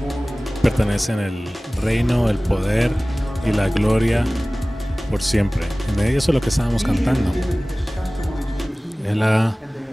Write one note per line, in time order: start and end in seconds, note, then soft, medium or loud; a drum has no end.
0.00 0.54 C#4 loud
0.00 0.54 F#4 medium
0.00 0.54 A4 medium
0.00 0.54 E5 loud
0.00 riser medium
0.10 0.27 B1 medium
0.10 snare loud
0.10 closed hi-hat medium
0.10 shaker medium
0.28 1.01 F#1 medium
0.28 kick loud
0.28 closed hi-hat medium
0.28 shaker medium
0.38 closed hi-hat soft
0.46 snare loud
0.46 snare medium
0.46 closed hi-hat medium
0.46 shaker medium
0.56 1.17 C#4 loud
0.56 1.17 F#4 medium
0.56 1.17 A4 medium
0.56 1.17 E5 loud
0.56 snare loud
0.56 closed hi-hat medium
0.64 snare loud
0.64 closed hi-hat medium
0.64 shaker medium
0.74 snare soft
0.82 closed hi-hat medium
0.82 shaker medium
0.92 snare soft
0.92 closed hi-hat soft
1.46 snare medium
1.55 snare medium
1.64 snare medium
1.73 2.98 F#1 medium
1.73 8.71 A6 medium
1.73 kick loud
1.73 closed hi-hat medium
1.73 crash medium
1.73 shaker medium
1.91 snare soft
1.91 closed hi-hat medium
1.91 shaker medium
2.00 2.61 C#4 loud
2.00 2.61 F#4 medium
2.00 2.61 A4 medium
2.00 2.61 E5 loud
2.00 kick medium
2.09 snare loud
2.09 closed hi-hat medium
2.09 open hi-hat medium
2.18 kick loud
2.27 closed hi-hat medium
2.27 shaker medium
2.37 closed hi-hat soft
2.45 kick loud
2.45 closed hi-hat medium
2.45 shaker medium
2.63 3.43 C#4 loud
2.63 3.43 F#4 medium
2.63 3.43 A4 medium
2.63 3.43 E5 loud
2.63 closed hi-hat medium
2.63 shaker medium
2.81 snare loud
2.81 closed hi-hat medium
2.81 shaker medium
2.99 3.16 B1 medium
2.99 snare soft
2.99 closed hi-hat medium
2.99 shaker medium
3.09 snare soft
3.17 4.06 F#1 medium
3.17 kick loud
3.17 closed hi-hat medium
3.17 shaker medium
3.27 closed hi-hat soft
3.35 kick loud
3.35 snare medium
3.35 closed hi-hat medium
3.35 shaker medium
3.44 4.06 C#4 loud
3.44 4.06 F#4 medium
3.44 4.06 A4 medium
3.44 4.06 E5 loud
3.44 snare soft
3.54 snare loud
3.54 closed hi-hat medium
3.54 shaker medium
3.63 snare soft
3.72 closed hi-hat medium
3.72 shaker medium
3.81 snare soft
3.81 closed hi-hat soft
3.90 closed hi-hat medium
3.90 shaker medium
3.99 snare soft
4.08 4.43 B1 medium
4.08 4.87 C#4 loud
4.08 4.87 F#4 medium
4.08 4.87 A4 medium
4.08 4.87 E5 loud
4.08 snare loud
4.08 open hi-hat medium
4.08 shaker medium
4.17 kick medium
4.17 closed hi-hat soft
4.26 snare medium
4.26 closed hi-hat medium
4.26 shaker medium
4.31 snare medium
4.31 closed hi-hat medium
4.35 snare medium
4.35 closed hi-hat medium
4.40 snare medium
4.40 closed hi-hat medium
4.44 4.60 E1 medium
4.44 closed hi-hat medium
4.44 shaker medium
4.53 snare soft
4.62 5.87 F#1 loud
4.62 kick loud
4.62 closed hi-hat medium
4.62 shaker medium
4.80 snare soft
4.80 snare medium
4.80 closed hi-hat medium
4.80 shaker medium
4.89 5.50 C#4 medium
4.89 5.50 F#4 medium
4.89 5.50 A4 medium
4.89 5.50 E5 loud
4.89 kick loud
4.98 snare loud
4.98 closed hi-hat medium
4.98 open hi-hat medium
5.08 kick loud
5.16 closed hi-hat medium
5.16 shaker medium
5.26 closed hi-hat soft
5.34 kick loud
5.34 closed hi-hat medium
5.34 shaker medium
5.52 6.32 C#4 loud
5.52 6.32 F#4 medium
5.52 6.32 A4 medium
5.52 6.32 E5 loud
5.52 snare loud
5.52 closed hi-hat medium
5.52 shaker medium
5.62 snare loud
5.62 closed hi-hat medium
5.70 snare loud
5.70 closed hi-hat medium
5.70 shaker medium
5.80 snare loud
5.80 closed hi-hat medium
5.88 6.05 B1 medium
5.88 snare loud
5.88 snare soft
5.88 closed hi-hat medium
5.88 shaker medium
5.98 snare loud
5.98 closed hi-hat medium
6.06 6.96 F#1 medium
6.06 kick loud
6.06 snare loud
6.06 closed hi-hat medium
6.06 open hi-hat medium
6.25 kick loud
6.25 snare medium
6.25 closed hi-hat medium
6.25 shaker medium
6.34 6.95 C#4 loud
6.34 6.95 F#4 medium
6.34 6.95 A4 medium
6.34 6.95 E5 loud
6.34 snare soft
6.43 snare loud
6.43 closed hi-hat medium
6.43 shaker medium
6.52 snare soft
6.61 closed hi-hat medium
6.61 shaker medium
6.70 snare soft
6.70 closed hi-hat soft
6.79 closed hi-hat medium
6.79 shaker medium
6.97 7.17 B1 medium
6.97 7.50 C#4 loud
6.97 7.50 F#4 medium
6.97 7.50 A4 medium
6.97 7.50 E5 loud
6.97 kick loud
6.97 snare loud
6.97 closed hi-hat medium
6.97 shaker medium
7.07 closed hi-hat soft
7.15 7.31 C#2 medium
7.15 snare loud
7.15 closed hi-hat medium
7.15 shaker medium
7.33 7.50 A1 medium
7.33 snare soft
7.33 closed hi-hat medium
7.33 shaker medium
7.42 snare loud
7.42 closed hi-hat medium
7.51 8.71 F#1 medium
7.51 kick loud
7.51 closed hi-hat medium
7.51 shaker medium
7.69 snare soft
7.69 snare medium
7.69 closed hi-hat medium
7.69 shaker medium
7.79 8.40 C#4 loud
7.79 8.40 E4 medium
7.79 8.40 A4 medium
7.79 8.39 E5 loud
7.79 kick loud
7.87 snare loud
7.87 closed hi-hat medium
7.87 open hi-hat medium
7.97 kick loud
8.05 closed hi-hat medium
8.05 shaker medium
8.15 closed hi-hat soft
8.23 kick loud
8.23 closed hi-hat medium
8.23 shaker medium
8.42 8.71 C#4 loud
8.42 8.71 E4 medium
8.42 8.71 A4 medium
8.42 8.71 E5 loud
8.42 closed hi-hat medium
8.42 shaker medium
8.60 snare loud
8.60 closed hi-hat medium
8.60 shaker medium